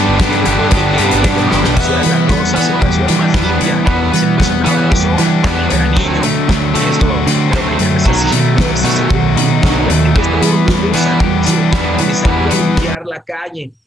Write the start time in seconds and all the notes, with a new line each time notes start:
Already playing: G2 D3 G3 B3 D4 G4
0.07 G1
0.19 G2 D3 G3 B3 D4 G4, kick, snare, closed hi-hat
0.33 closed hi-hat
0.44 G1 G2 D3 G3 B3 D4 G4, closed hi-hat
0.60 G2
0.71 G1 G2 D3 G3 B3 D4 G4, kick, closed hi-hat
0.97 G2 D3 G3 B3 D4 G4, closed hi-hat
1.11 G1, closed hi-hat
1.23 G2 D3 G3 B3 D4 G4, kick, snare, closed hi-hat
1.38 closed hi-hat
1.48 G1 G2 D3 G3 B3 D4 G4, snare
1.64 B1, snare
1.75 E2 E3 G3 B3, kick, crash
2.01 E3 G3 B3, closed hi-hat
2.06 E3
2.28 E2 E3 G3 B3, kick, snare
2.54 E3 G3 B3, closed hi-hat
2.80 E2 E3 G3 G4, kick
3.08 E3 G3 D4, snare, closed hi-hat
3.34 E2 E3 G3 B3, kick, snare
3.59 E3 G3 B3, closed hi-hat
3.85 E2 E3 G3 B3, kick
4.11 E3 G3 B3, closed hi-hat
4.37 E2 E3 G3 B3, kick
4.41 snare
4.64 E3 G3 B3, closed hi-hat
4.91 E2 E3 G3 G4, kick
5.17 E3 G3 D4, snare, closed hi-hat
5.44 E2 E3 G3 B3, kick, snare
5.69 C#2 E3 G3 B3, closed hi-hat
5.96 D2 D3 F#3 A3 C4, kick
6.23 D3 A3, closed hi-hat
6.47 D2 D3 F#3 A3, kick, snare
6.74 D3 A3 C4, closed hi-hat
7.00 D2 D3 A3 F#4, kick
7.26 D3 A3 C4, snare, closed hi-hat
7.52 D2 D3 F#3 A3 C4, kick, snare
7.78 F#2 D3 A3, closed hi-hat
8.05 B1 B2 D#3 F#3, kick
8.31 B2 D#3 A3, closed hi-hat
8.56 B1 B2 D#3 F#3, kick, snare
8.83 B2 D#3 F#3 A3, closed hi-hat
9.09 B1 B2 D#3 F#4, kick
9.36 B2 D#3 D#4, closed hi-hat
9.63 B1 B2 D#3 F#3, kick, snare
9.89 D#2 B2 D#3 A3, closed hi-hat
10.16 E2 E3 G3 B3, kick
10.41 E3 G3 B3, closed hi-hat
10.68 E2 E3 G3, kick, snare
10.93 E3 G3 B3, closed hi-hat
11.19 E2 E3 G3 G4, kick
11.45 E3 G3 D4, closed hi-hat
11.72 E2 E3 G3 B3, kick, snare
11.97 E3 G3 B3, closed hi-hat
12.25 E2 E3 G3 B3, kick
12.49 E3 G3 B3, closed hi-hat
12.77 E2 E3 G3, kick, snare